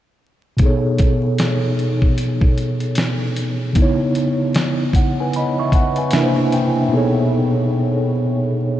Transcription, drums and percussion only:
0.58 kick, closed hi-hat
0.98 kick, closed hi-hat
1.39 snare, closed hi-hat
1.79 closed hi-hat
2.02 kick
2.18 closed hi-hat
2.41 kick
2.58 closed hi-hat
2.80 closed hi-hat
2.95 snare, closed hi-hat
3.36 closed hi-hat
3.75 kick, closed hi-hat
4.15 closed hi-hat
4.55 snare, closed hi-hat
4.93 kick, closed hi-hat
5.33 closed hi-hat
5.72 kick, closed hi-hat
5.96 closed hi-hat
6.11 snare, closed hi-hat
6.52 closed hi-hat

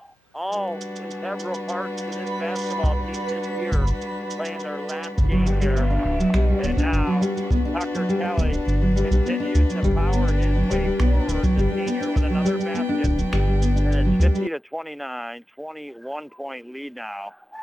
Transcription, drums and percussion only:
0.52 shaker
0.81 shaker
0.96 shaker
1.11 shaker
1.40 shaker
1.54 shaker
1.69 shaker
1.98 shaker
2.12 shaker
2.27 shaker
2.56 shaker
2.58 shaker
2.61 shaker
2.63 shaker
2.66 shaker
2.68 shaker
2.70 shaker
2.84 kick, shaker
3.14 shaker
3.28 shaker
3.43 shaker
3.72 kick, shaker
3.87 shaker
4.01 shaker
4.30 shaker
4.45 shaker
4.60 shaker
4.89 shaker
5.03 shaker
5.18 kick, shaker
5.47 shaker
5.61 shaker
5.77 shaker
6.20 shaker
6.34 finger snap, shaker
6.64 shaker
6.77 kick, shaker
6.93 shaker
7.22 shaker
7.37 shaker
7.51 kick, shaker
7.81 shaker
7.95 shaker
8.10 shaker
8.38 kick, shaker
8.54 shaker
8.68 shaker
8.97 shaker
9.12 shaker
9.26 shaker
9.55 shaker
9.70 shaker
9.83 kick, shaker
10.13 shaker
10.28 shaker
10.42 shaker
10.71 shaker
11.00 finger snap, shaker
11.29 shaker
11.43 kick, shaker
11.59 shaker
11.88 shaker
12.03 shaker
12.16 kick, shaker
12.46 shaker
12.61 shaker
12.75 shaker
13.04 kick, shaker
13.19 shaker
13.33 finger snap, shaker
13.62 shaker
13.77 shaker
13.92 shaker
14.21 shaker
14.35 shaker

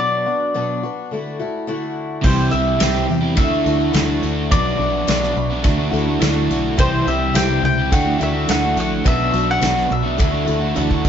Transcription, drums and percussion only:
2.23 kick, crash, tambourine
2.52 tambourine
2.80 snare, ride bell, tambourine
2.95 snare
3.09 tambourine
3.37 kick, ride bell, tambourine
3.66 tambourine
3.93 snare, ride bell, tambourine
4.23 tambourine
4.52 kick, ride bell
5.08 snare, ride bell, tambourine
5.24 snare
5.37 tambourine
5.64 kick, ride bell, tambourine
5.93 tambourine
6.22 snare, ride bell, tambourine
6.51 tambourine
6.79 kick, ride bell, tambourine
7.07 tambourine
7.35 snare, ride bell, tambourine
7.65 tambourine
7.92 kick, ride bell, tambourine
8.21 tambourine
8.49 snare, ride bell, tambourine
8.77 tambourine
9.06 kick, ride bell, tambourine
9.34 tambourine
9.61 snare, ride bell, tambourine
9.78 snare
9.89 tambourine
10.18 kick, ride bell, tambourine
10.48 tambourine
10.76 high tom, tambourine
10.91 kick
11.05 kick, tambourine

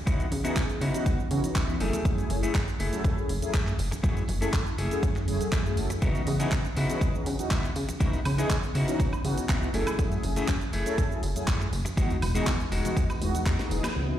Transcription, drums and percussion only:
0.07 kick, closed hi-hat, tambourine, shaker
0.20 closed hi-hat, tambourine, shaker
0.31 open hi-hat, tambourine, high conga
0.45 closed hi-hat, tambourine, shaker
0.56 kick, clap, closed hi-hat, shaker
0.69 closed hi-hat, high conga, shaker
0.81 open hi-hat, tambourine
0.94 closed hi-hat, tambourine, shaker
1.06 kick, closed hi-hat, tambourine, high conga, shaker
1.20 shaker
1.31 open hi-hat, tambourine
1.44 closed hi-hat, tambourine, high conga, shaker
1.56 kick, clap, closed hi-hat, shaker
1.69 shaker
1.80 open hi-hat, tambourine
1.93 closed hi-hat, tambourine, high conga, shaker
2.05 kick, closed hi-hat, shaker
2.18 closed hi-hat, tambourine, shaker
2.30 open hi-hat, tambourine, high conga
2.43 closed hi-hat, tambourine, shaker
2.55 kick, clap, closed hi-hat, shaker
2.68 closed hi-hat, high conga, shaker
2.79 open hi-hat, tambourine
2.93 closed hi-hat, tambourine, shaker
3.04 kick, closed hi-hat, tambourine, high conga, shaker
3.18 shaker
3.29 open hi-hat, tambourine
3.42 closed hi-hat, tambourine, high conga, shaker
3.54 kick, clap, closed hi-hat, shaker
3.67 clap, shaker
3.78 open hi-hat, tambourine
3.92 closed hi-hat, tambourine, high conga, shaker
4.04 kick, closed hi-hat, shaker
4.16 closed hi-hat, tambourine, shaker
4.28 open hi-hat, tambourine, high conga
4.42 closed hi-hat, tambourine, shaker
4.53 kick, clap, closed hi-hat, tambourine, shaker
4.66 closed hi-hat, high conga, shaker
4.78 open hi-hat, tambourine
4.91 closed hi-hat, tambourine, shaker
5.03 kick, closed hi-hat, tambourine, high conga, shaker
5.16 clap, tambourine, shaker
5.28 open hi-hat, tambourine
5.41 closed hi-hat, tambourine, high conga, shaker
5.52 kick, clap, closed hi-hat, tambourine, shaker
5.66 tambourine, shaker
5.77 open hi-hat, tambourine
5.90 closed hi-hat, tambourine, high conga, shaker
6.02 kick, closed hi-hat, tambourine, shaker
6.15 closed hi-hat, tambourine, shaker
6.27 open hi-hat, tambourine, high conga
6.40 closed hi-hat, tambourine, shaker
6.52 kick, clap, closed hi-hat, shaker
6.64 closed hi-hat, high conga, shaker
6.77 open hi-hat, tambourine
6.90 closed hi-hat, tambourine, shaker
7.01 kick, closed hi-hat, tambourine, high conga, shaker
7.15 shaker
7.26 open hi-hat, tambourine
7.39 closed hi-hat, tambourine, high conga, shaker
7.51 kick, clap, closed hi-hat, tambourine, shaker
7.64 clap, shaker
7.76 open hi-hat, tambourine
7.89 closed hi-hat, tambourine, high conga, shaker
8.00 kick, closed hi-hat, tambourine, shaker
8.13 closed hi-hat, tambourine, shaker
8.25 open hi-hat, tambourine, high conga, high woodblock
8.38 closed hi-hat, tambourine, shaker
8.50 kick, clap, closed hi-hat, tambourine, shaker
8.63 closed hi-hat, high conga, shaker
8.75 open hi-hat, tambourine
8.88 closed hi-hat, tambourine, shaker
8.99 kick, closed hi-hat, tambourine, high conga, shaker
9.13 high woodblock, shaker
9.24 open hi-hat, tambourine
9.37 closed hi-hat, tambourine, high conga, shaker
9.49 kick, clap, closed hi-hat, tambourine, shaker
9.63 shaker
9.74 open hi-hat, tambourine
9.87 closed hi-hat, tambourine, high conga, high woodblock, shaker
9.99 kick, closed hi-hat, tambourine, shaker
10.12 closed hi-hat, tambourine, shaker
10.23 open hi-hat, tambourine, high conga
10.36 closed hi-hat, tambourine, shaker
10.48 kick, clap, closed hi-hat, shaker
10.61 closed hi-hat, high conga, shaker
10.73 open hi-hat, tambourine
10.86 closed hi-hat, tambourine, shaker
10.98 kick, closed hi-hat, tambourine, high conga, shaker
11.12 shaker
11.23 open hi-hat, tambourine
11.36 closed hi-hat, tambourine, high conga, shaker
11.48 kick, clap, closed hi-hat, tambourine, shaker
11.61 clap, shaker
11.73 open hi-hat, tambourine
11.85 closed hi-hat, tambourine, high conga, shaker
11.97 kick, closed hi-hat, shaker
12.10 closed hi-hat, tambourine, shaker
12.22 open hi-hat, tambourine, high conga, high woodblock
12.35 closed hi-hat, tambourine, shaker
12.47 kick, clap, closed hi-hat, tambourine, shaker
12.60 closed hi-hat, tambourine, high conga, shaker
12.72 open hi-hat, tambourine
12.85 closed hi-hat, tambourine, low conga, shaker
12.97 kick, closed hi-hat, tambourine, high conga, shaker
13.10 closed hi-hat, tambourine, high woodblock, shaker
13.22 open hi-hat, tambourine
13.35 closed hi-hat, tambourine, high conga, shaker
13.46 kick, snare, clap, closed hi-hat, shaker
13.59 snare, closed hi-hat, tambourine, shaker
13.71 open hi-hat, tambourine
13.84 snare, closed hi-hat, tambourine, high conga, high woodblock, shaker

